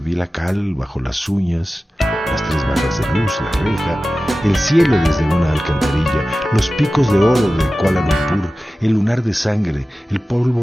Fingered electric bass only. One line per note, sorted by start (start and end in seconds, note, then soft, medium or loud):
2.01 2.13 A1 loud
2.26 2.49 A1 medium
2.64 2.76 A1 medium
2.90 3.01 A1 medium
3.03 3.26 G1 medium
3.53 3.88 G1 loud
3.91 4.37 E1 medium
4.42 4.65 G1 medium
4.81 5.04 G1 medium
5.06 5.17 F#1 loud
5.32 5.54 F#1 medium
5.70 5.82 F#1 medium
5.96 6.07 F#1 medium
6.07 6.30 B1 medium
6.96 7.42 B1 medium
7.46 7.69 F#1 medium
7.84 8.07 C#2 medium
8.11 8.34 D2 medium